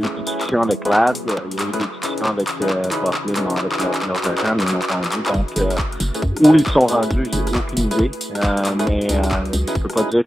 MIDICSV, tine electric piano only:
0, 0, Header, 1, 2, 480
1, 0, Start_track
1, 0, Tempo, 441176
1, 51, Time_signature, 4, 2, 24, 8
1, 11035, End_track
2, 0, Start_track
2, 0, Title_t, "Tine electric piano"
2, 0, Program_c, 0, 4
2, 0, Note_on_c, 0, 57, 74
2, 0, Note_on_c, 0, 61, 66
2, 0, Note_on_c, 0, 64, 72
2, 0, Note_on_c, 0, 68, 71
2, 0, Note_on_c, 0, 71, 83
2, 270, Note_off_c, 0, 64, 0
2, 271, Note_off_c, 0, 57, 0
2, 271, Note_off_c, 0, 61, 0
2, 271, Note_off_c, 0, 68, 0
2, 271, Note_off_c, 0, 71, 0
2, 291, Note_on_c, 0, 64, 66
2, 291, Note_on_c, 0, 68, 65
2, 292, Note_on_c, 0, 57, 69
2, 292, Note_on_c, 0, 61, 65
2, 292, Note_on_c, 0, 71, 77
2, 468, Note_off_c, 0, 57, 0
2, 468, Note_off_c, 0, 61, 0
2, 468, Note_off_c, 0, 64, 0
2, 468, Note_off_c, 0, 68, 0
2, 468, Note_off_c, 0, 71, 0
2, 927, Note_on_c, 0, 61, 74
2, 927, Note_on_c, 0, 64, 72
2, 927, Note_on_c, 0, 68, 72
2, 927, Note_on_c, 0, 71, 89
2, 928, Note_on_c, 0, 57, 83
2, 1051, Note_off_c, 0, 57, 0
2, 1051, Note_off_c, 0, 61, 0
2, 1051, Note_off_c, 0, 64, 0
2, 1051, Note_off_c, 0, 68, 0
2, 1051, Note_off_c, 0, 71, 0
2, 1887, Note_on_c, 0, 57, 91
2, 1887, Note_on_c, 0, 61, 89
2, 1887, Note_on_c, 0, 64, 85
2, 1887, Note_on_c, 0, 68, 85
2, 1887, Note_on_c, 0, 71, 105
2, 1961, Note_off_c, 0, 57, 0
2, 1961, Note_off_c, 0, 61, 0
2, 1961, Note_off_c, 0, 64, 0
2, 1961, Note_off_c, 0, 68, 0
2, 1961, Note_off_c, 0, 71, 0
2, 2212, Note_on_c, 0, 61, 70
2, 2212, Note_on_c, 0, 63, 65
2, 2212, Note_on_c, 0, 64, 66
2, 2212, Note_on_c, 0, 68, 68
2, 2212, Note_on_c, 0, 71, 82
2, 2388, Note_off_c, 0, 61, 0
2, 2388, Note_off_c, 0, 64, 0
2, 2388, Note_off_c, 0, 68, 0
2, 2389, Note_off_c, 0, 63, 0
2, 2389, Note_off_c, 0, 71, 0
2, 2847, Note_on_c, 0, 61, 85
2, 2847, Note_on_c, 0, 63, 82
2, 2847, Note_on_c, 0, 64, 81
2, 2847, Note_on_c, 0, 68, 79
2, 2847, Note_on_c, 0, 71, 96
2, 2913, Note_off_c, 0, 61, 0
2, 2913, Note_off_c, 0, 63, 0
2, 2913, Note_off_c, 0, 64, 0
2, 2913, Note_off_c, 0, 68, 0
2, 2913, Note_off_c, 0, 71, 0
2, 3171, Note_on_c, 0, 61, 94
2, 3171, Note_on_c, 0, 64, 81
2, 3171, Note_on_c, 0, 68, 84
2, 3172, Note_on_c, 0, 63, 81
2, 3172, Note_on_c, 0, 71, 100
2, 3293, Note_off_c, 0, 61, 0
2, 3293, Note_off_c, 0, 63, 0
2, 3293, Note_off_c, 0, 64, 0
2, 3293, Note_off_c, 0, 68, 0
2, 3293, Note_off_c, 0, 71, 0
2, 3651, Note_on_c, 0, 61, 78
2, 3651, Note_on_c, 0, 63, 69
2, 3651, Note_on_c, 0, 64, 70
2, 3651, Note_on_c, 0, 68, 73
2, 3651, Note_on_c, 0, 71, 83
2, 4110, Note_off_c, 0, 64, 0
2, 4111, Note_off_c, 0, 61, 0
2, 4111, Note_off_c, 0, 63, 0
2, 4111, Note_off_c, 0, 68, 0
2, 4111, Note_off_c, 0, 71, 0
2, 4131, Note_on_c, 0, 68, 62
2, 4132, Note_on_c, 0, 61, 73
2, 4132, Note_on_c, 0, 63, 64
2, 4132, Note_on_c, 0, 64, 65
2, 4132, Note_on_c, 0, 71, 77
2, 4308, Note_off_c, 0, 61, 0
2, 4308, Note_off_c, 0, 63, 0
2, 4308, Note_off_c, 0, 64, 0
2, 4308, Note_off_c, 0, 68, 0
2, 4308, Note_off_c, 0, 71, 0
2, 4767, Note_on_c, 0, 61, 84
2, 4767, Note_on_c, 0, 63, 80
2, 4767, Note_on_c, 0, 64, 78
2, 4767, Note_on_c, 0, 68, 76
2, 4767, Note_on_c, 0, 71, 92
2, 4891, Note_off_c, 0, 61, 0
2, 4891, Note_off_c, 0, 63, 0
2, 4891, Note_off_c, 0, 64, 0
2, 4891, Note_off_c, 0, 68, 0
2, 4891, Note_off_c, 0, 71, 0
2, 5726, Note_on_c, 0, 61, 94
2, 5726, Note_on_c, 0, 63, 92
2, 5726, Note_on_c, 0, 64, 87
2, 5726, Note_on_c, 0, 68, 89
2, 5726, Note_on_c, 0, 71, 106
2, 5800, Note_off_c, 0, 61, 0
2, 5800, Note_off_c, 0, 63, 0
2, 5800, Note_off_c, 0, 71, 0
2, 5801, Note_off_c, 0, 64, 0
2, 5801, Note_off_c, 0, 68, 0
2, 6051, Note_on_c, 0, 57, 72
2, 6051, Note_on_c, 0, 61, 65
2, 6051, Note_on_c, 0, 64, 62
2, 6051, Note_on_c, 0, 68, 65
2, 6051, Note_on_c, 0, 71, 78
2, 6228, Note_off_c, 0, 57, 0
2, 6228, Note_off_c, 0, 61, 0
2, 6228, Note_off_c, 0, 64, 0
2, 6228, Note_off_c, 0, 68, 0
2, 6228, Note_off_c, 0, 71, 0
2, 6687, Note_on_c, 0, 57, 87
2, 6687, Note_on_c, 0, 61, 79
2, 6687, Note_on_c, 0, 64, 81
2, 6687, Note_on_c, 0, 68, 79
2, 6687, Note_on_c, 0, 71, 96
2, 6753, Note_off_c, 0, 57, 0
2, 6753, Note_off_c, 0, 61, 0
2, 6753, Note_off_c, 0, 64, 0
2, 6753, Note_off_c, 0, 68, 0
2, 6753, Note_off_c, 0, 71, 0
2, 7010, Note_on_c, 0, 57, 87
2, 7010, Note_on_c, 0, 71, 106
2, 7011, Note_on_c, 0, 61, 86
2, 7011, Note_on_c, 0, 64, 85
2, 7011, Note_on_c, 0, 68, 80
2, 7133, Note_off_c, 0, 57, 0
2, 7133, Note_off_c, 0, 61, 0
2, 7133, Note_off_c, 0, 64, 0
2, 7133, Note_off_c, 0, 68, 0
2, 7133, Note_off_c, 0, 71, 0
2, 7491, Note_on_c, 0, 57, 80
2, 7491, Note_on_c, 0, 61, 71
2, 7491, Note_on_c, 0, 64, 74
2, 7491, Note_on_c, 0, 71, 87
2, 7492, Note_on_c, 0, 68, 69
2, 7951, Note_off_c, 0, 57, 0
2, 7951, Note_off_c, 0, 61, 0
2, 7951, Note_off_c, 0, 64, 0
2, 7951, Note_off_c, 0, 68, 0
2, 7951, Note_off_c, 0, 71, 0
2, 7971, Note_on_c, 0, 68, 67
2, 7972, Note_on_c, 0, 57, 69
2, 7972, Note_on_c, 0, 61, 64
2, 7972, Note_on_c, 0, 64, 67
2, 7972, Note_on_c, 0, 71, 76
2, 8148, Note_off_c, 0, 57, 0
2, 8148, Note_off_c, 0, 61, 0
2, 8148, Note_off_c, 0, 64, 0
2, 8148, Note_off_c, 0, 68, 0
2, 8148, Note_off_c, 0, 71, 0
2, 8607, Note_on_c, 0, 57, 85
2, 8607, Note_on_c, 0, 61, 75
2, 8607, Note_on_c, 0, 64, 78
2, 8607, Note_on_c, 0, 68, 79
2, 8607, Note_on_c, 0, 71, 97
2, 8731, Note_off_c, 0, 57, 0
2, 8731, Note_off_c, 0, 61, 0
2, 8731, Note_off_c, 0, 64, 0
2, 8731, Note_off_c, 0, 68, 0
2, 8731, Note_off_c, 0, 71, 0
2, 9567, Note_on_c, 0, 57, 99
2, 9567, Note_on_c, 0, 61, 91
2, 9567, Note_on_c, 0, 64, 89
2, 9567, Note_on_c, 0, 68, 91
2, 9568, Note_on_c, 0, 71, 112
2, 9641, Note_off_c, 0, 57, 0
2, 9641, Note_off_c, 0, 61, 0
2, 9641, Note_off_c, 0, 64, 0
2, 9641, Note_off_c, 0, 68, 0
2, 9641, Note_off_c, 0, 71, 0
2, 9892, Note_on_c, 0, 61, 74
2, 9892, Note_on_c, 0, 63, 68
2, 9892, Note_on_c, 0, 64, 67
2, 9892, Note_on_c, 0, 68, 68
2, 9892, Note_on_c, 0, 71, 79
2, 10068, Note_off_c, 0, 68, 0
2, 10069, Note_off_c, 0, 61, 0
2, 10069, Note_off_c, 0, 63, 0
2, 10069, Note_off_c, 0, 64, 0
2, 10069, Note_off_c, 0, 71, 0
2, 10527, Note_on_c, 0, 61, 88
2, 10527, Note_on_c, 0, 64, 83
2, 10527, Note_on_c, 0, 71, 100
2, 10528, Note_on_c, 0, 63, 82
2, 10528, Note_on_c, 0, 68, 81
2, 10593, Note_off_c, 0, 61, 0
2, 10593, Note_off_c, 0, 63, 0
2, 10593, Note_off_c, 0, 64, 0
2, 10593, Note_off_c, 0, 68, 0
2, 10593, Note_off_c, 0, 71, 0
2, 10852, Note_on_c, 0, 61, 93
2, 10852, Note_on_c, 0, 63, 81
2, 10852, Note_on_c, 0, 64, 84
2, 10852, Note_on_c, 0, 68, 82
2, 10852, Note_on_c, 0, 71, 105
2, 10974, Note_off_c, 0, 61, 0
2, 10974, Note_off_c, 0, 63, 0
2, 10974, Note_off_c, 0, 64, 0
2, 10974, Note_off_c, 0, 68, 0
2, 10974, Note_off_c, 0, 71, 0
2, 11035, End_track
0, 0, End_of_file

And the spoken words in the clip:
eu des discussions avec LAD, il y a eu des discussions avec euh, Bufflin, avec leurs agents, bien entendu. Donc, euh, où ils sont rendus, j'ai aucune idée. Euh, mais je peux pas dire